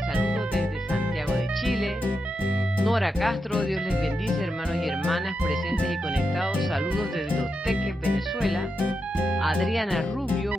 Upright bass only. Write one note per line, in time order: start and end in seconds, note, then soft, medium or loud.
0.14 0.45 A1 loud
0.52 0.84 G1 medium
0.90 1.22 A1 medium
1.27 1.59 B1 medium
1.65 2.25 C2 medium
2.39 3.00 G2 medium
3.15 3.75 D2 medium
3.90 4.50 A1 medium
4.65 5.25 F2 medium
5.40 5.72 E2 medium
5.77 6.09 F2 medium
6.15 6.76 G2 medium
6.90 7.50 D2 medium
7.65 8.26 C2 medium
8.40 9.01 G1 medium
9.15 9.75 F2 medium
9.91 10.51 C2 medium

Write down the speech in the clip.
saludo desde Santiago de Chile. Nora Castro, Dios les bendice, hermanos y hermanas presentes y conectados. Saludos desde Los Teques, Venezuela. Adriana Rubio,